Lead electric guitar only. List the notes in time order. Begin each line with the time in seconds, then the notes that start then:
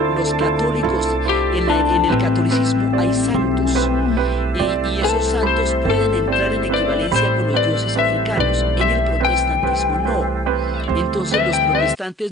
Already playing: A4
1.29 G4
1.70 D4
2.12 C4
2.52 C4
5.04 A4
5.47 C5
5.90 A4
6.32 C5
6.74 D5
7.16 C5
7.57 D5
7.99 E5
8.40 D5
8.81 E5
9.25 G5
11.34 E5
11.53 G5
11.75 E5